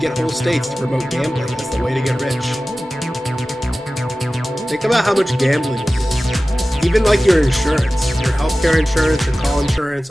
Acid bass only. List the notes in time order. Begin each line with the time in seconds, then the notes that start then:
0.05 C#3
0.16 B2
0.29 B2
0.40 B2
0.53 B2
0.64 C#3
0.77 B3
0.87 D3
1.00 C#3
1.11 E3
1.24 B2
1.35 B2
1.48 B2
1.59 C#3
1.72 B1
1.83 D3
1.96 C#3
2.06 B2
2.30 B2
2.43 B2
2.54 C#3
2.67 B3
2.78 D3
2.91 C#3
3.02 E3
3.15 B2
3.25 B2
3.38 B2
3.49 C#3
3.62 B1
3.73 D3
3.86 C#3
3.97 B2
4.21 B2
4.34 B2
4.45 C#3
4.57 B3
4.68 D3
4.81 C#3
4.92 E3
5.05 B2
5.16 B3
5.29 B2
5.40 B3
5.53 B2
5.64 B2
5.76 B2
5.87 B2
6.00 B2
6.11 B2
6.24 B2
6.35 C#3
6.48 B3
6.59 D3
6.72 C#3
6.83 E3
6.96 B2
7.06 B2
7.19 B2
7.30 C#3
7.43 B1
7.54 D3
7.67 C#3
7.78 B2
7.91 B2
8.02 B2
8.15 B2
8.26 C#3
8.38 B3
8.49 D3
8.62 C#3
8.73 E3
8.86 B2
8.97 B2
9.10 B2
9.21 C#3
9.34 B1
9.44 D3
9.57 C#3
9.68 B2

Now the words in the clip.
get whole states to promote gambling as the way to get rich? Think about how much gambling we do. Even like your insurance, your healthcare insurance, your call insurance,